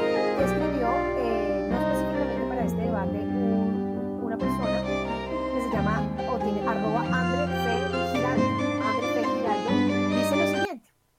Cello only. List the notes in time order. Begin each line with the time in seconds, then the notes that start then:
Already playing: A#4
0.16 G#4
0.38 G4
0.60 D#4
0.82 F4
1.70 D#4
2.14 D4
2.37 C4
2.60 A#3
2.83 G#3
3.05 G3
4.41 C4
4.64 D#4
4.87 D4
5.08 A#3
5.30 C4
5.74 G3
5.96 G#3
6.17 G3
6.40 G#3
6.62 G3
7.06 F4
7.49 G4
7.93 F4
8.15 D4
8.36 C4
8.59 D4
8.80 C4
9.02 D4
9.24 C4
9.46 G#3
9.68 B3
9.90 D4
10.12 D#4
10.34 D4
10.55 G4